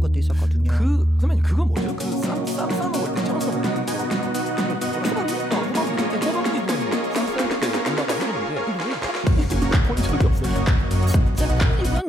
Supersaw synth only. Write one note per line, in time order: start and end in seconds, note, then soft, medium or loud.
1.77 1.91 A#3 medium
1.77 1.91 C#4 medium
1.77 1.91 F#4 medium
1.77 1.91 C#5 medium
1.77 1.92 F#5 loud
2.00 2.09 A#3 medium
2.00 2.09 C#4 medium
2.00 2.09 F#4 medium
2.00 2.09 C#5 medium
2.00 2.09 G#5 medium
2.12 2.22 A#3 medium
2.12 2.22 C#4 medium
2.12 2.22 F#4 medium
2.12 2.22 C#5 medium
2.12 2.22 A#5 medium
2.23 2.44 A#3 medium
2.23 2.44 C#4 medium
2.23 2.44 F#4 medium
2.23 2.44 C#5 medium
2.23 2.44 D#5 medium
2.47 2.57 A#3 medium
2.47 2.57 C#4 medium
2.47 2.57 F#4 medium
2.47 2.57 C#5 medium
2.47 2.57 D#5 medium
2.59 2.69 A#3 medium
2.59 2.69 C#4 medium
2.59 2.69 F#4 medium
2.59 2.69 C#5 medium
2.59 2.69 F#5 medium
2.70 2.85 A#3 medium
2.70 2.85 C#4 medium
2.70 2.85 F#4 medium
2.70 2.85 C#5 medium
2.70 2.85 F#5 medium
2.94 3.04 A#3 medium
2.94 3.04 C#4 medium
2.94 3.04 F#4 medium
2.94 3.04 C#5 medium
2.94 3.04 F#5 loud
3.05 3.14 A#3 medium
3.05 3.14 C#4 medium
3.05 3.14 F#4 medium
3.05 3.14 C#5 medium
3.05 3.14 D#5 medium
3.17 3.38 A#3 medium
3.17 3.38 C#4 medium
3.17 3.38 F#4 medium
3.17 3.38 C#5 medium
3.17 3.38 D#5 loud
3.41 3.61 A#3 medium
3.41 3.61 C#4 medium
3.41 3.61 F#4 medium
3.41 3.61 C#5 medium
3.41 3.61 D#5 loud
3.64 3.79 B3 medium
3.64 3.79 D#4 medium
3.64 3.79 F#4 medium
3.64 3.79 D#5 medium
3.64 3.79 F#5 loud
3.88 3.97 B3 medium
3.88 3.97 D#4 medium
3.88 3.97 F#4 medium
3.88 3.97 D#5 medium
3.88 3.97 G#5 loud
3.99 4.09 B3 medium
3.99 4.09 D#4 medium
3.99 4.09 F#4 medium
3.99 4.09 D#5 medium
3.99 4.09 F#5 medium
4.11 4.32 B3 medium
4.11 4.32 D#4 medium
4.11 4.32 F#4 medium
4.11 4.32 D#5 medium
4.11 4.32 F#5 medium
4.34 4.44 B3 medium
4.34 4.44 D#4 medium
4.34 4.44 F#4 medium
4.34 4.44 D#5 medium
4.34 4.44 F#5 medium
4.46 4.56 B3 medium
4.46 4.56 D#4 medium
4.46 4.56 F#4 medium
4.46 4.56 D#5 medium
4.46 4.56 F#5 medium
4.58 4.73 B3 medium
4.58 4.73 D#4 medium
4.58 4.73 F#4 medium
4.58 4.73 D#5 medium
4.58 4.73 F#5 medium
4.81 4.91 B3 medium
4.81 4.91 D#4 medium
4.81 4.91 F#4 medium
4.81 4.91 D#5 medium
4.81 4.91 F#5 loud
4.93 5.02 B3 medium
4.93 5.02 D#4 medium
4.93 5.02 F#4 medium
4.93 5.02 D#5 medium
4.93 5.02 F#5 medium
5.05 5.25 B3 loud
5.05 5.25 D#4 medium
5.05 5.25 F#4 medium
5.05 5.25 D#5 medium
5.05 5.25 F#5 loud
5.28 5.49 B3 medium
5.28 5.49 D#4 medium
5.28 5.49 F#4 medium
5.28 5.49 D#5 medium
5.28 5.49 F#5 loud
5.52 5.66 A#3 medium
5.52 5.66 F4 medium
5.52 5.66 G#4 medium
5.52 5.67 C#5 medium
5.52 5.66 F5 medium
5.75 5.84 A#3 medium
5.75 5.84 F4 medium
5.75 5.84 G#4 medium
5.75 5.84 C#5 medium
5.75 5.84 G#5 medium
5.87 5.97 A#3 medium
5.87 5.97 F4 medium
5.87 5.97 G#4 medium
5.87 5.97 C#5 medium
5.87 5.97 A#5 medium
5.98 6.19 A#3 medium
5.98 6.19 F4 medium
5.98 6.19 G#4 medium
5.98 6.19 C#5 medium
5.98 6.19 D#5 medium
6.22 6.32 A#3 medium
6.22 6.32 F4 medium
6.22 6.32 G#4 medium
6.22 6.32 C#5 medium
6.22 6.32 D#5 medium
6.34 6.44 A#3 medium
6.34 6.44 F4 medium
6.34 6.44 G#4 medium
6.34 6.44 C#5 medium
6.34 6.44 F5 medium
6.45 6.60 A#3 medium
6.45 6.60 F4 medium
6.45 6.60 G#4 medium
6.45 6.60 C#5 medium
6.45 6.60 F5 loud
6.69 6.78 A#3 medium
6.69 6.78 F4 medium
6.69 6.78 G#4 medium
6.69 6.78 C#5 medium
6.69 6.78 G#5 medium
6.81 6.91 A#3 medium
6.81 6.91 F4 medium
6.81 6.91 G#4 medium
6.81 6.91 C#5 medium
6.81 6.91 A#5 medium
6.92 7.13 A#3 medium
6.92 7.13 F4 medium
6.92 7.13 G#4 medium
6.92 7.13 C#5 medium
6.92 7.13 D#5 medium
7.16 7.26 A#3 medium
7.16 7.26 F4 medium
7.16 7.26 G#4 medium
7.16 7.26 C#5 medium
7.16 7.26 D#5 medium
7.27 7.37 A#3 medium
7.27 7.37 F4 medium
7.27 7.37 G#4 medium
7.27 7.37 C#5 medium
7.27 7.37 F5 medium
7.39 7.54 A#3 medium
7.39 7.54 F4 medium
7.39 7.54 G#4 medium
7.39 7.54 C#5 medium
7.39 7.54 F5 loud
7.63 7.72 A#3 medium
7.63 7.72 F4 medium
7.63 7.72 G#4 medium
7.63 7.72 C#5 medium
7.63 7.72 G#5 loud
7.74 7.84 A#3 medium
7.74 7.84 F4 medium
7.74 7.84 G#4 medium
7.74 7.84 C#5 medium
7.74 7.84 A#5 medium
7.86 8.01 A#3 medium
7.86 8.01 F4 medium
7.86 8.01 G#4 medium
7.86 8.01 C#5 medium
7.86 8.01 F5 loud
8.09 8.18 A#3 medium
8.09 8.18 F4 medium
8.09 8.18 G#4 medium
8.09 8.18 C#5 medium
8.09 8.18 G#5 loud
8.21 8.31 A#3 medium
8.21 8.31 F4 medium
8.21 8.31 G#4 medium
8.21 8.31 C#5 medium
8.21 8.31 A#5 medium
8.33 8.48 A#3 medium
8.33 8.48 F4 medium
8.33 8.48 G#4 medium
8.33 8.48 C#5 medium
8.33 8.48 F5 loud
8.56 8.71 A#3 medium
8.56 8.71 F4 medium
8.56 8.71 G#4 medium
8.56 8.71 C#5 medium
8.56 8.71 F5 loud
8.80 8.95 A#3 medium
8.80 8.95 F4 medium
8.80 8.95 G#4 medium
8.80 8.95 C#5 medium
8.80 8.95 F5 loud
9.03 9.18 A#3 loud
9.03 9.18 F4 medium
9.03 9.18 G#4 medium
9.03 9.18 C#5 medium
9.03 9.18 F5 loud
9.27 9.41 A#3 medium
9.27 9.41 C#4 medium
9.27 9.41 F#4 medium
9.27 9.41 C#5 medium
9.27 9.41 F#5 loud
9.50 9.59 A#3 medium
9.50 9.59 C#4 medium
9.50 9.59 F#4 medium
9.50 9.59 C#5 medium
9.50 9.59 G#5 loud
9.62 9.72 A#3 medium
9.62 9.72 C#4 medium
9.62 9.72 F#4 medium
9.62 9.72 C#5 medium
9.62 9.72 A#5 medium
9.74 9.94 F#4 medium
9.97 10.07 A#3 medium
9.97 10.07 C#4 medium
9.97 10.07 F#4 medium
9.97 10.07 C#5 medium
9.97 10.07 D#5 loud
10.09 10.19 A#3 medium
10.09 10.19 C#4 medium
10.09 10.19 F#4 medium
10.09 10.19 C#5 medium
10.09 10.19 F#5 medium
10.20 10.35 C#4 medium
10.20 10.35 C#5 medium
10.44 10.54 A#3 medium
10.44 10.54 C#4 medium
10.44 10.54 F#4 medium
10.44 10.54 C#5 medium
10.44 10.54 F#5 loud
10.55 10.64 A#3 medium
10.55 10.64 C#4 medium
10.55 10.64 F#4 medium
10.55 10.64 C#5 medium
10.55 10.64 D#5 medium
10.91 11.11 A#3 medium
10.91 11.11 C#4 medium
10.91 11.11 F#4 medium
10.91 11.11 C#5 medium
10.91 11.11 D#5 loud
11.14 11.29 B3 medium
11.14 11.29 D#4 medium
11.14 11.29 F#4 medium
11.14 11.29 F#5 loud
11.38 11.47 B3 medium
11.38 11.47 D#4 medium
11.38 11.47 F#4 medium
11.38 11.47 D#5 medium
11.38 11.47 G#5 loud
11.49 11.59 B3 medium
11.49 11.59 D#4 medium
11.49 11.59 F#4 medium
11.49 11.59 D#5 medium
11.49 11.59 F#5 medium
11.61 11.82 B3 medium
11.61 11.82 D#4 medium
11.61 11.82 F#4 medium
11.61 11.82 D#5 medium
11.85 11.95 B3 medium
11.85 11.95 D#4 medium
11.85 11.95 F#4 medium
11.85 11.95 D#5 medium
11.85 11.95 F#5 loud
11.96 12.02 B3 medium
11.96 12.02 D#4 medium
11.96 12.02 F#4 medium
11.96 12.02 D#5 medium
11.96 12.02 F#5 medium